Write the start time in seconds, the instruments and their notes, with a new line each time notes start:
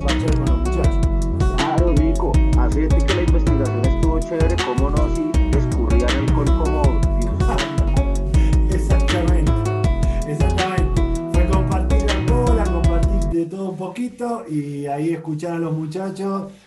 Already playing: 808-style bass B1, ambient pad D#3 F#3 B3 F#4
0.09 nylon-string guitar D#4, clap, closed hi-hat
0.18 808-style bass B2
0.28 808-style bass B2, kick, closed hi-hat
0.47 808-style bass B1, nylon-string guitar E4, kick, closed hi-hat
0.65 nylon-string guitar F#4, closed hi-hat
0.84 808-style bass F#1, ambient pad C#3 A#3 F#4, nylon-string guitar E4, kick, closed hi-hat
1.03 808-style bass F#1, kick, closed hi-hat
1.22 closed hi-hat
1.31 808-style bass F#2
1.40 808-style bass E1, nylon-string guitar F#4, kick, open hi-hat
1.59 nylon-string guitar E4, clap, closed hi-hat
1.78 808-style bass F#1, kick, closed hi-hat
1.87 nylon-string guitar D#4
1.97 808-style bass F#1, nylon-string guitar C#4, kick, closed hi-hat
2.15 closed hi-hat
2.25 808-style bass G#1
2.34 808-style bass G#1, ambient pad D#3 G#3 B3 G#4, nylon-string guitar D#4, kick, closed hi-hat
2.53 808-style bass G#1, kick, closed hi-hat
2.72 808-style bass G#1, closed hi-hat
2.90 808-style bass G#1, nylon-string guitar C#4, kick, closed hi-hat
3.00 closed hi-hat
3.09 808-style bass G#2, nylon-string guitar D#4, clap, closed hi-hat
3.18 808-style bass G#1
3.28 808-style bass G#1, kick, closed hi-hat
3.47 808-style bass G#2, nylon-string guitar E4, kick, closed hi-hat
3.65 nylon-string guitar F#4, closed hi-hat
3.84 808-style bass E1, ambient pad E3 F#4, nylon-string guitar E4, kick, closed hi-hat
4.03 808-style bass E1, kick, closed hi-hat
4.22 closed hi-hat
4.40 808-style bass E2, nylon-string guitar G#4, kick, closed hi-hat
4.50 closed hi-hat
4.59 nylon-string guitar F#4, clap, closed hi-hat
4.78 808-style bass E1, kick, closed hi-hat
4.97 808-style bass E1, nylon-string guitar E4, kick, closed hi-hat
5.15 closed hi-hat
5.34 808-style bass B1, ambient pad D#3 F#3, nylon-string guitar D#4, kick, closed hi-hat
5.53 808-style bass B2, kick, closed hi-hat
5.72 808-style bass B1, closed hi-hat
5.90 808-style bass B1, nylon-string guitar C#4, kick, closed hi-hat
6.00 closed hi-hat
6.09 nylon-string guitar D#4, clap, closed hi-hat
6.18 808-style bass B2
6.28 808-style bass B2, kick, closed hi-hat
6.47 808-style bass B1, nylon-string guitar E4, kick, closed hi-hat
6.65 nylon-string guitar F#4, closed hi-hat
6.84 808-style bass F#1, ambient pad C#3 A#3, nylon-string guitar E4, kick, closed hi-hat
7.03 808-style bass F#1, kick, closed hi-hat
7.22 closed hi-hat
7.31 808-style bass F#2
7.40 808-style bass E1, nylon-string guitar F#4, kick, open hi-hat
7.59 nylon-string guitar E4, clap, closed hi-hat
7.78 808-style bass F#1, kick, closed hi-hat
7.87 nylon-string guitar D#4
7.97 808-style bass F#1, nylon-string guitar C#4, kick, closed hi-hat
8.15 closed hi-hat
8.25 808-style bass G#1
8.34 808-style bass G#1, ambient pad D#3 G#3 B3 G#4, nylon-string guitar D#4, kick, closed hi-hat
8.53 808-style bass G#1, kick, closed hi-hat
8.72 808-style bass G#1, closed hi-hat
8.90 808-style bass G#1, nylon-string guitar C#4, kick, closed hi-hat
9.00 closed hi-hat
9.09 808-style bass G#2, nylon-string guitar D#4, clap, closed hi-hat
9.19 808-style bass G#1
9.28 808-style bass G#1, kick, closed hi-hat
9.47 808-style bass G#2, nylon-string guitar E4, kick, closed hi-hat
9.65 nylon-string guitar F#4, closed hi-hat
9.84 808-style bass E1, ambient pad E3 F#4, nylon-string guitar E4, kick, closed hi-hat
10.03 808-style bass E1, kick, closed hi-hat
10.22 closed hi-hat
10.40 808-style bass E2, nylon-string guitar G#4, kick, closed hi-hat
10.50 closed hi-hat
10.59 nylon-string guitar F#4, clap, closed hi-hat
10.78 808-style bass E1, kick, closed hi-hat
10.97 808-style bass E1, nylon-string guitar E4, kick, closed hi-hat
11.15 closed hi-hat
11.34 808-style bass B1, ambient pad D#3 F#3 F#4, nylon-string guitar D#4, kick, closed hi-hat
11.53 808-style bass B2, kick, closed hi-hat
11.72 808-style bass B1, closed hi-hat
11.90 808-style bass B1, nylon-string guitar C#4, kick, closed hi-hat
12.00 closed hi-hat
12.09 nylon-string guitar D#4, clap, closed hi-hat
12.19 808-style bass B2
12.28 808-style bass B2, kick, closed hi-hat
12.47 808-style bass B1, nylon-string guitar E4, kick, closed hi-hat
12.65 nylon-string guitar F#4, closed hi-hat
12.84 808-style bass F#1, ambient pad C#3 A#3, nylon-string guitar E4, kick, closed hi-hat
13.03 808-style bass F#1, kick, closed hi-hat
13.22 closed hi-hat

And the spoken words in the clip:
parchar con los muchachos. Claro, Nico, este que la investigación estuvo chévere, cómo no si escurrían alcohol como Dios manda. exactamente, exactamente. Fue compartir la pola, compartir de todo un poquito y ahí escuchar a los muchachos